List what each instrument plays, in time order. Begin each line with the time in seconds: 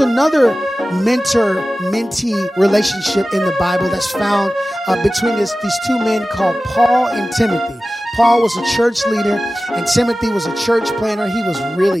0.04 accordion F5
0.24 accordion D#5
0.44 five-string banjo G#3 C#4 D#4 F#4, accordion C#5
0.78 five-string banjo G#3 C#4 D#4 F#4, accordion A#4
1.00 accordion C5
1.17 accordion C#5
1.57 five-string banjo A#3 C#4 F4 G#4
1.93 five-string banjo A#3 C#4 F4 G#4
2.31 accordion C#5
2.53 accordion F5
2.68 five-string banjo C4 C#4 F4 A#4, accordion G#5
2.90 accordion F#5
3.06 five-string banjo C4 C#4 F4 A#4, accordion F5
3.24 accordion D#5
3.42 accordion C#5
3.79 five-string banjo C4 C#4 F4 A#4
3.98 accordion C5
4.14 five-string banjo C4 C#4 F4 A#4, accordion D#5
4.33 accordion C#5
4.53 accordion C#5
4.72 accordion F5
4.88 five-string banjo A#3 C#4 F4 A#4, accordion G#5
5.10 accordion F#5
5.25 five-string banjo A#3 C#4 F4 A#4, accordion F5
5.47 accordion D#5
5.64 accordion F5
6.00 five-string banjo A3 C4 F4 A4
6.20 accordion D#5
6.38 five-string banjo A3 C4 F4 A4, accordion C#5
6.58 accordion C5
6.74 accordion C#5
6.93 accordion F5
7.11 five-string banjo C4 C#4 F4 A#4, accordion G#5
7.31 accordion F#5
7.48 five-string banjo C4 C#4 F4 A#4, accordion F5
7.81 accordion G#5 A#5
8.05 accordion A#5
8.22 five-string banjo C4 C#4 F4 A#4, accordion C#6
8.42 accordion C6
8.57 five-string banjo C4 C#4 F4 A#4
8.62 accordion A#5
8.99 accordion C#5
9.17 accordion F5
9.31 five-string banjo A#3 C#4 F4 G#4
9.35 accordion G#5
9.54 accordion F#5
9.68 five-string banjo A#3 C#4 F4 G#4, accordion F5
10.05 accordion A#4
10.45 five-string banjo A#3 C#4 F4 G#4
10.81 five-string banjo A#3 C#4 F4 G#4, accordion A#4
11.01 accordion G#4
11.19 accordion F5
11.54 five-string banjo C4 C#4 F4 G#4
11.77 accordion C#5
11.91 five-string banjo C4